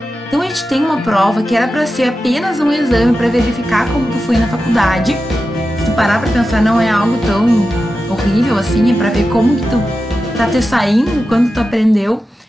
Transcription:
Already playing: clean electric guitar A#2 A#3, string machine A#4 F5 D6
0.02 clean electric guitar C4
0.13 clean electric guitar D4
0.26 clean electric guitar A#3
0.50 clean electric guitar F4
0.73 clean electric guitar C4
0.85 clean electric guitar D4
0.97 clean electric guitar F3, string machine A4 F5 C6
1.22 clean electric guitar A3
1.45 clean electric guitar C4
1.69 clean electric guitar A3
1.93 clean electric guitar C4
2.17 clean electric guitar A3
2.43 clean electric guitar F4
2.66 clean electric guitar C4
2.91 fingered electric bass A#1, steel-string acoustic guitar A#2 D3 F3 A#3 D4 A#4, string machine A#4 D6, kick, open hi-hat
3.14 steel-string acoustic guitar F3 A#3 D4 A#4, clean electric guitar A#3, hi-hat pedal, open hi-hat
3.38 steel-string acoustic guitar F3 A#3 D4 A#4, clean electric guitar D4, kick, snare, hi-hat pedal, open hi-hat
3.62 fingered electric bass A#1, steel-string acoustic guitar F3 A#3 D4 A#4, clean electric guitar A#3, hi-hat pedal, open hi-hat
3.87 steel-string acoustic guitar A#2 D3 F3 A#3 D4 A#4, clean electric guitar D4, kick, hi-hat pedal, open hi-hat
4.09 fingered electric bass A1, steel-string acoustic guitar F3 A#3 D4 A#4, clean electric guitar A#3, hi-hat pedal, open hi-hat
4.34 steel-string acoustic guitar F3 A#3 D4 A#4, clean electric guitar F4, kick, snare, hi-hat pedal, open hi-hat
4.58 fingered electric bass A#1, steel-string acoustic guitar F3 A#3 D4 A#4, clean electric guitar C4, hi-hat pedal, open hi-hat
4.71 clean electric guitar D4
4.81 fingered electric bass C2, steel-string acoustic guitar C3 G3 D4 E4 G4, clean electric guitar C3, string machine C5 E5, kick, hi-hat pedal, open hi-hat
5.05 clean electric guitar G3, steel-string acoustic guitar D4 E4 G4, hi-hat pedal, open hi-hat
5.29 fingered electric bass D2, steel-string acoustic guitar G3 D4 E4 G4, clean electric guitar D4, kick, snare, hi-hat pedal, open hi-hat
5.54 fingered electric bass E2, clean electric guitar G3, steel-string acoustic guitar D4 E4 G4, hi-hat pedal, open hi-hat
5.78 fingered electric bass E2, steel-string acoustic guitar C3 G3 D4 E4 G4, clean electric guitar D4, kick, hi-hat pedal, open hi-hat
6.01 fingered electric bass G2, clean electric guitar G3, steel-string acoustic guitar D4 E4 G4, hi-hat pedal, open hi-hat
6.25 steel-string acoustic guitar G3 D4 E4 G4, clean electric guitar E4, kick, snare, hi-hat pedal, open hi-hat
6.50 fingered electric bass A#1, clean electric guitar A#2, steel-string acoustic guitar F3 A#3 D4 A#4, string machine A#4 F5, kick, hi-hat pedal, open hi-hat
6.73 steel-string acoustic guitar A#2 D3 F3 A#3 D4 A#4, clean electric guitar A#2, hi-hat pedal, open hi-hat
6.98 steel-string acoustic guitar F3 A#3 D4 A#4, clean electric guitar A#3, hi-hat pedal, open hi-hat
7.22 steel-string acoustic guitar F3 A#3 D4 A#4, clean electric guitar D4, kick, snare, hi-hat pedal, open hi-hat
7.47 fingered electric bass A#1, steel-string acoustic guitar F3 A#3 D4 A#4, clean electric guitar A#3, hi-hat pedal, open hi-hat
7.70 steel-string acoustic guitar A#2 D3 F3 A#3 D4 A#4, clean electric guitar D4, kick, hi-hat pedal, open hi-hat
7.94 fingered electric bass A#1, steel-string acoustic guitar F3 A#3 D4 A#4, clean electric guitar A#3, hi-hat pedal, open hi-hat
8.18 steel-string acoustic guitar F3 A#3 D4 A#4, clean electric guitar F4, kick, snare, hi-hat pedal, open hi-hat
8.42 fingered electric bass G1, steel-string acoustic guitar F3 A#3 D4 A#4, clean electric guitar D4, hi-hat pedal, open hi-hat
8.66 fingered electric bass F1, steel-string acoustic guitar F3 C4 F4 A4, clean electric guitar F3, string machine A4 C6, kick, hi-hat pedal, open hi-hat
8.90 clean electric guitar A3, steel-string acoustic guitar C4 F4 A4, hi-hat pedal, open hi-hat
9.14 fingered electric bass E1, steel-string acoustic guitar F3 C4 F4 A4, clean electric guitar C4, kick, snare, hi-hat pedal, open hi-hat
9.38 fingered electric bass F1, clean electric guitar A3, steel-string acoustic guitar C4 F4 A4, hi-hat pedal, open hi-hat
9.62 fingered electric bass C2, steel-string acoustic guitar C3 G3 D4 E4 G4, clean electric guitar C3, string machine C5 E5 D6, kick, hi-hat pedal, open hi-hat
9.86 fingered electric bass C2, clean electric guitar G3, steel-string acoustic guitar D4 E4 G4, hi-hat pedal, open hi-hat
10.09 steel-string acoustic guitar G3 D4 E4 G4, clean electric guitar E4, kick, snare
10.23 snare
10.33 fingered electric bass F1, clean electric guitar D4, steel-string acoustic guitar D4 E4 G4, snare
10.47 snare
10.59 fingered electric bass G#1, clean electric guitar G#3, kick, closed hi-hat
10.82 clean electric guitar G#4, open hi-hat
11.06 clean electric guitar D#4, kick, snare, closed hi-hat
11.30 fingered electric bass G#1, clean electric guitar G#4, open hi-hat
11.55 clean electric guitar D#4, kick, closed hi-hat

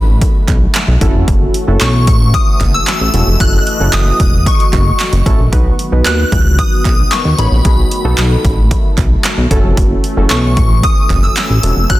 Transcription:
Already playing: analog synth bass A1, analog synth pad D#3 F#3 A3 F#4, synth keys B3 D#4 F#4 B4
0.21 kick, closed hi-hat
0.48 analog synth bass B1, kick, clap, closed hi-hat
0.75 snare, clap, closed hi-hat
0.88 analog synth bass B1
1.01 analog synth bass F#1, analog synth pad E3 A3 C#4, synth keys C#4 E4 F#4 A4, kick, closed hi-hat
1.15 analog synth bass F1
1.28 analog synth bass F#1, kick, closed hi-hat
1.54 closed hi-hat
1.68 analog synth bass F#1, synth keys C#4 E4 F#4 A4
1.81 analog synth bass B1, synth bell C#6, snare, clap, closed hi-hat
2.07 analog synth bass A1, kick, closed hi-hat
2.34 synth bell D#6, kick, closed hi-hat
2.61 analog synth bass F#1, kick, clap, closed hi-hat
2.74 synth bell E6
2.87 snare, clap, closed hi-hat
3.01 analog synth bass A1
3.14 analog synth bass E1, synth keys C#4 E4 F#4 A4, analog synth pad D#5, closed hi-hat
3.27 analog synth bass F1
3.40 analog synth bass F#1, synth keys C#4 E4 F#4 A4, synth bell F#6, kick, closed hi-hat
3.67 closed hi-hat
3.80 analog synth bass F#1, synth keys C#4 E4 F#4 A4
3.93 analog synth bass F#1, synth bell D#6, snare, clap, closed hi-hat
4.20 analog synth bass E1, kick, closed hi-hat
4.46 synth bell C#6, kick, closed hi-hat
4.60 closed hi-hat
4.73 analog synth bass F#1, kick, clap, closed hi-hat
5.00 snare, clap, closed hi-hat
5.13 analog synth bass F#1, closed hi-hat
5.26 analog synth bass A1, synth keys C#4 E4 F#4 A4, kick, closed hi-hat
5.39 analog synth bass A#1
5.52 analog synth bass B1, analog synth pad D#3 F#3 B3, synth keys B3 D#4 F#4 B4, kick, closed hi-hat
5.79 closed hi-hat
5.92 analog synth bass B1, synth keys B3 D#4 F#4 B4
6.05 analog synth bass D#2, synth bell F#6, snare, clap, closed hi-hat
6.32 analog synth bass C#2, kick, closed hi-hat
6.59 synth bell D#6, kick, closed hi-hat
6.85 analog synth bass B1, kick, clap, closed hi-hat
7.12 synth bell C#6, snare, clap, closed hi-hat
7.25 analog synth bass D#2
7.38 analog synth bass A1, synth keys B3 D#4 F#4 C#5, synth bell B5, closed hi-hat
7.52 analog synth bass A#1
7.65 analog synth bass B1, analog synth pad A3, synth keys B3 D#4 F#4 G#4, kick, closed hi-hat
7.91 closed hi-hat
8.05 analog synth bass B1, synth keys B3 D#4 F#4 A4
8.18 analog synth bass B1, snare, clap, closed hi-hat
8.45 analog synth bass A1, kick, closed hi-hat
8.71 kick, closed hi-hat
8.98 analog synth bass B1, kick, clap, closed hi-hat
9.24 snare, clap, closed hi-hat
9.38 analog synth bass B1
9.51 analog synth bass F#1, analog synth pad E3 C#4, synth keys C#4 E4 F#4 A4, kick, closed hi-hat
9.64 analog synth bass F1
9.77 analog synth bass F#1, kick, closed hi-hat
10.04 closed hi-hat
10.17 analog synth bass F#1, synth keys C#4 E4 F#4 A4
10.30 analog synth bass B1, synth bell C#6, snare, clap, closed hi-hat
10.57 analog synth bass A1, kick, closed hi-hat
10.83 synth bell D#6, kick, closed hi-hat
11.10 analog synth bass F#1, kick, clap, closed hi-hat
11.23 synth bell E6
11.37 snare, clap, closed hi-hat
11.50 analog synth bass A1
11.63 analog synth bass E1, analog synth pad B3, synth keys C#4 E4 F#4 A4, closed hi-hat
11.77 analog synth bass F1
11.90 analog synth bass F#1, synth keys C#4 E4 F#4 A4, synth bell F#6, kick, closed hi-hat

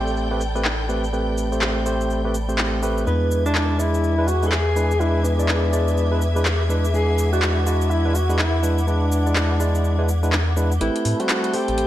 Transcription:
Already playing: analog synth bass A1, tine electric piano A3 C4 G4 C5, string section A4 D5 G5, analog synth pad G5 B5, violin section G6
0.07 cabasa
0.17 cabasa
0.31 tine electric piano A3 C4 G4 B4
0.41 cabasa
0.55 tine electric piano A3 C4 G4 B4, cabasa
0.65 clap, cabasa
0.89 tine electric piano A3 C4 G4 B4, cabasa
1.04 cabasa
1.13 tine electric piano A3 C4 G4 B4, cabasa
1.38 cabasa
1.52 tine electric piano A3 C4 G4 C5, cabasa
1.62 clap, cabasa
1.86 tine electric piano A3 C4 G4 C5, cabasa
2.01 cabasa
2.10 cabasa
2.25 tine electric piano A3 C4 G4 B4
2.34 cabasa
2.49 tine electric piano A3 C4 G4 C5, cabasa
2.58 clap, cabasa
2.82 tine electric piano A3 C4 G4 B4, cabasa
2.98 cabasa
3.07 analog synth bass E2, tine electric piano G#3 D4 E4 B4, tenor saxophone B3, analog synth pad G#4 E5 D6, string section B4, violin section G#6, cabasa
3.31 cabasa
3.39 string section G#5
3.46 tine electric piano G#3 D4 E4 D5, tenor saxophone D4, string section E5, cabasa
3.55 clap, cabasa
3.79 tine electric piano G#3 D4 E4 D5, tenor saxophone E4, cabasa
3.94 cabasa
4.04 cabasa
4.18 tine electric piano G#3 D4 E4 B4
4.28 tenor saxophone F#4, cabasa
4.42 tine electric piano G#3 D4 E4 B4, cabasa
4.46 tenor saxophone A4
4.52 tenor saxophone G#4, clap, cabasa
4.76 tine electric piano G#3 D4 E4 B4, cabasa
4.91 cabasa
5.00 tine electric piano G#3 D4 E4 B4, tenor saxophone E4, cabasa
5.25 tenor saxophone B3, cabasa
5.39 tine electric piano G#3 D4 E4 D5, cabasa
5.49 clap, cabasa
5.73 tine electric piano G#3 D4 E4 D5, cabasa
5.88 cabasa
5.97 cabasa
6.12 tine electric piano G#3 D4 E4 B4
6.22 cabasa
6.36 tine electric piano G#3 D4 E4 B4, cabasa
6.45 clap, cabasa
6.69 tine electric piano G#3 D4 E4 B4, cabasa
6.85 cabasa
6.94 tine electric piano G#3 D4 E4 B4, tenor saxophone G#4, analog synth pad F#5, cabasa
6.99 string section F#5
7.18 cabasa
7.33 tine electric piano G#3 D4 E4 D5, tenor saxophone F#4, cabasa
7.42 clap, cabasa
7.66 tine electric piano G#3 D4 E4 D5, tenor saxophone F#4, cabasa
7.81 cabasa
7.91 tenor saxophone E4, cabasa
8.05 tine electric piano G#3 D4 E4 B4
8.15 tenor saxophone F#4, cabasa
8.29 tine electric piano G#3 D4 E4 B4, cabasa
8.39 tenor saxophone E4, clap, cabasa
8.63 tine electric piano G#3 D4 E4 B4, cabasa
8.78 cabasa
8.87 tine electric piano G#3 D4 E4 B4, tenor saxophone D4, cabasa
9.12 cabasa
9.26 tine electric piano G#3 D4 E4 D5, cabasa
9.36 clap, cabasa
9.60 tine electric piano G#3 D4 E4 D5, cabasa
9.75 cabasa
9.84 cabasa
9.99 tine electric piano G#3 D4 E4 B4
10.09 cabasa
10.23 tine electric piano G#3 D4 E4 B4, cabasa
10.32 clap, cabasa
10.57 tine electric piano G#3 D4 E4 B4, cabasa
10.72 cabasa
10.81 analog synth bass A1, tine electric piano A3 C4 G4 B4, tenor saxophone E4, string section A4, analog synth pad A5 B5, violin section G6, closed hi-hat
10.96 closed hi-hat
11.05 analog synth bass A2, open hi-hat
11.20 tine electric piano G3 A3 C4 C5, tenor saxophone F#4, closed hi-hat
11.29 clap, closed hi-hat
11.41 string section D5 A5, closed hi-hat
11.53 tine electric piano A3 C4 G4 C5, tenor saxophone G4, open hi-hat
11.68 analog synth bass A1, closed hi-hat
11.78 closed hi-hat

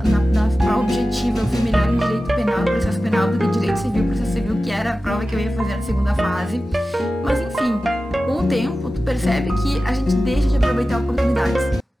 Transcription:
Already playing: nylon-string guitar C3, grand piano F5
0.04 upright bass C2, nylon-string guitar F3 A#3 D#4, cross-stick, snare
0.32 kick, snare
0.60 upright bass G1, nylon-string guitar G3 B3 F4 G#4, grand piano G#5, kick, snare
0.88 nylon-string guitar B3 F4 G#4, cross-stick, snare
1.16 snare
1.34 snare
1.43 upright bass B1
1.53 snare
1.72 upright bass C2, nylon-string guitar C3 F3 A#3 D#4, steel pan D#5
1.99 steel pan D#5, grand piano D6
2.27 upright bass C2, steel pan D5
2.48 steel pan A#4
2.56 nylon-string guitar F3 A#3 D#4
2.67 steel pan C5
2.83 upright bass G2, nylon-string guitar G2
3.11 nylon-string guitar F3 A#3 D#4, steel pan A#4
3.39 nylon-string guitar F3 A#3 D#4, steel pan G#4
3.67 upright bass G#1, steel pan G4
3.94 upright bass G1, nylon-string guitar G2 F3 A#3 C#4
4.22 nylon-string guitar F3 A#3 C#4
4.50 upright bass G1, nylon-string guitar F3 A#3 C#4
5.05 upright bass C2, nylon-string guitar C3 A#3 E4 G#4
5.33 nylon-string guitar A#3 E4
5.60 grand piano C6
5.88 upright bass C2
6.16 upright bass F2, nylon-string guitar F3 A#3 D#4 G#4, steel pan D#5
6.72 upright bass F2, steel pan D5
6.94 steel pan A#4
6.99 nylon-string guitar A#3 D#4 G#4
7.27 upright bass C2, nylon-string guitar C3, steel pan C5
7.55 steel pan D#5, grand piano C6
7.83 nylon-string guitar A#3 D#4 G#4, steel pan F5
8.11 upright bass F2, steel pan C#5
8.39 upright bass D#2, nylon-string guitar D#3 F#3 C#4 F4
8.94 upright bass A#1
9.22 nylon-string guitar F#3 C4 F4
9.50 upright bass G#1, nylon-string guitar G#2, grand piano D#6
10.06 nylon-string guitar F#3 C4 F4
10.33 upright bass G#1
10.61 upright bass C#2, nylon-string guitar C#3 G#3 C4 F4, steel pan D#5, kick, cross-stick, snare
10.89 nylon-string guitar G#3 C4 F4, snare
11.16 upright bass C#2, steel pan C#5, snare
11.36 steel pan A#4
11.44 nylon-string guitar G#3 C4 F4, kick, cross-stick, snare
11.55 steel pan C5
11.72 upright bass G#1, nylon-string guitar G#2, kick, snare

